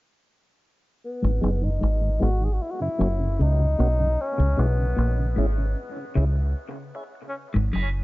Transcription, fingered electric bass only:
1.24 G#1
1.43 F#1
1.83 G#1
2.22 G#1
3.01 F#1
3.40 C#2
3.80 B1
4.40 C#2
4.59 B1
4.98 A#1
5.38 G#1
6.17 C#2
7.56 G#1
7.75 F#1

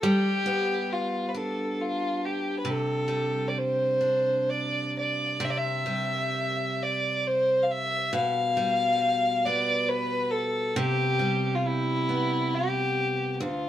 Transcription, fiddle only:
0.03 G4
0.93 F4
1.28 B4
1.36 A4
1.81 F4
2.25 G4
2.59 B4
2.69 A4
3.48 D5
3.57 C5
4.49 D5
4.99 D5
5.44 E5
5.50 D5
5.57 E5
6.83 D5
7.27 C5
7.63 F5
7.71 E5
8.14 F5
9.45 D5
9.89 B4
10.31 A4
10.76 G4
11.55 F4
11.66 E4
12.54 G4
13.34 G4
13.42 F4

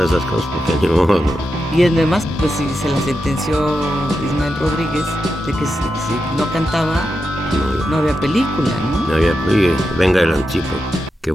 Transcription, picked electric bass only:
0.10 C2
0.96 G2
1.24 C2
2.11 A1
2.24 G1
2.39 G1
3.24 G1
3.53 G1
4.38 D2
4.67 A1
5.52 E2
5.81 A1
6.66 A1
6.95 G1
7.80 G1
8.08 G1
8.93 D2
9.22 C2
10.07 G2
10.36 C2

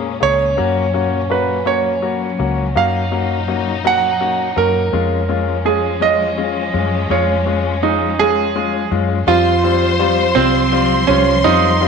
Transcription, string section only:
Already playing: A#2 G#3 C#4
0.57 F#3
2.76 D#4
4.94 F3 G#3 C#4
9.27 F3 G3 C5
11.45 A#3

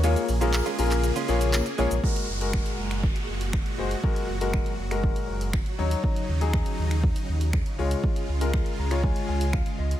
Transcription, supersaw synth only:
0.04 C#3 A#3 G#4
2.04 A#2 G#3 F#4
4.04 F#3
5.79 C#3 D#4
7.79 G#3 F4

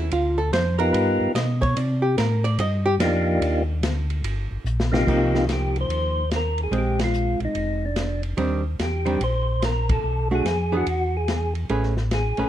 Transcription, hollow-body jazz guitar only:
Already playing: E4
0.13 F4
0.38 A4
0.53 C5
0.79 A#4
0.93 B4
1.35 D#5
1.62 C#5
1.77 D5
2.02 G4
2.18 A#4
2.44 D5
2.60 D#5
2.86 G4
5.07 F3 A#3 D#4
6.72 G#3 C4
8.37 D#3 G3 C4 D4
9.05 D#3 G3 C4 D4
10.31 A3 D4 F#4
10.72 E3 B3 D4 G#4
11.70 A3 C#4 G#4 B4
12.38 A3 C#4 G#4 B4

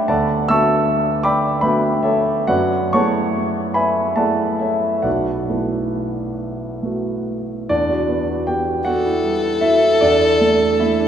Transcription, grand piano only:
Already playing: A3 B3 D4 G4 B4 C#5 D5 E5 F#5 G5 A5 B5 C#6 D6 E6
0.08 D2 A4 D5 F#5 A5
0.48 A3 B3 D4 F#4 E5 A5 C#6 E6
1.23 D5 G5 B5 D6
1.61 A3 B3 D4 F#4 B4 E5 G5 B5
2.03 A4 C#5 E5
2.47 F#2 F#4 B4 D5 F#5
2.93 A3 B3 E4 G#4 C#5 F#5 A5 C#6
3.74 B4 E5 G#5 B5
4.16 A3 B3 E4 G#4 A4 D5 F#5 A5
4.59 A4 C#5 E5
5.02 B1 F#4 B4 D5 F#5
5.49 A3 B3 E4 F#4
6.83 A3 B3 E4 F#4
7.69 E2 D4 D5
7.89 F#4
8.08 B3
8.29 F#4
8.47 B3 G4 G5
8.66 F#4
8.85 B3 F#4 F#5
9.05 E4
9.24 G3
9.44 E4
9.61 E4 F#4 E5
9.80 E4
10.01 E2 D4 D5
10.21 D4
10.41 A3
10.60 D4
10.80 A3 E4 E5
11.00 D4

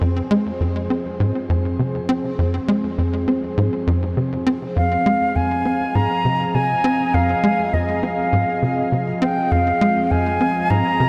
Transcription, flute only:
4.76 F5
5.36 G#5
5.95 A#5
6.55 G#5
7.14 F5
7.74 D#5
8.03 F5
9.22 G5
9.51 F5
10.11 G#5
10.70 A#5

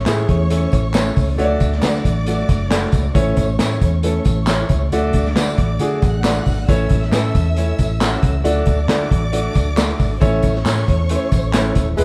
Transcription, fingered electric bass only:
0.07 A2
0.29 E2
0.73 A1
1.17 C#2
1.38 D2
1.61 D2
1.83 D3
2.05 A1
2.49 F#1
2.93 C#2
3.15 A1
3.37 A1
3.59 A2
3.81 E2
4.26 A1
4.70 C#2
4.91 D2
5.14 D2
5.35 D3
5.58 A1
5.80 D3
6.03 A1
6.46 G#1
6.68 A1
6.91 A1
7.12 A2
7.35 E2
7.79 A1
8.23 C#2
8.45 D2
8.67 D2
8.88 D3
9.11 A1
9.55 D2
9.99 G#1
10.22 A1
10.43 A1
10.65 A2
10.88 E2
11.32 A1
11.43 A1
11.76 D#1
11.99 E1

